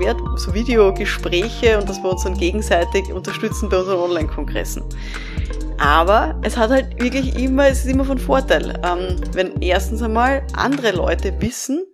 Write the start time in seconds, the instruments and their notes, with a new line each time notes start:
Already playing: 808-style bass A#1, ambient pad D3 G3 F4 A#4
0.02 synth bell A#5, closed hi-hat
0.26 808-style bass A#1, synth bell D6, kick
0.49 808-style bass G1, ambient pad D3 G3, kick, closed hi-hat
0.72 synth bell F5
0.96 closed hi-hat
1.19 closed hi-hat
1.42 clap, closed hi-hat
1.65 808-style bass G1, kick, closed hi-hat
1.73 closed hi-hat
1.81 closed hi-hat
1.88 synth bell G5, closed hi-hat
2.12 808-style bass C2, synth bell A5, kick
2.35 ambient pad C3 G3 D#4, closed hi-hat
2.81 synth bell A#5, closed hi-hat
3.05 closed hi-hat
3.17 808-style bass D#3
3.27 synth bell D6, clap, closed hi-hat, reverse cymbal
3.51 808-style bass C2, synth bell C6, kick, closed hi-hat
4.21 808-style bass F1, ambient pad F3 C4 D#4 A4, kick, closed hi-hat
4.68 closed hi-hat
4.91 closed hi-hat
5.14 clap, closed hi-hat
5.37 808-style bass F1, kick, closed hi-hat
5.45 closed hi-hat
5.50 cross-stick, closed hi-hat
5.61 closed hi-hat
5.84 808-style bass A#1, kick
6.07 ambient pad D4 G4 A#4, closed hi-hat
6.43 cross-stick
6.54 closed hi-hat
6.77 closed hi-hat
7.00 clap, closed hi-hat
7.23 808-style bass A#1, kick, closed hi-hat
7.31 closed hi-hat
7.36 cross-stick, closed hi-hat
7.47 closed hi-hat
7.70 808-style bass A#1, kick
7.93 808-style bass G1, kick, closed hi-hat
8.40 closed hi-hat
8.63 closed hi-hat
8.86 clap, closed hi-hat
9.09 808-style bass G1, kick, closed hi-hat
9.17 closed hi-hat
9.22 cross-stick, closed hi-hat
9.33 closed hi-hat
9.56 808-style bass C2, kick
9.79 ambient pad D#3 C4 G4, closed hi-hat
10.15 cross-stick
10.26 closed hi-hat
10.49 closed hi-hat
10.61 808-style bass D#3
10.72 clap, closed hi-hat
10.96 808-style bass C2, kick, closed hi-hat
11.19 closed hi-hat
11.42 808-style bass C3, kick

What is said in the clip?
werde, so Videogespräche und dass wir uns dann gegenseitig unterstützen bei unseren Online-Kongressen. Aber es hat halt wirklich immer, es ist immer von Vorteil, ähm, wenn erstens einmal andere Leute wissen,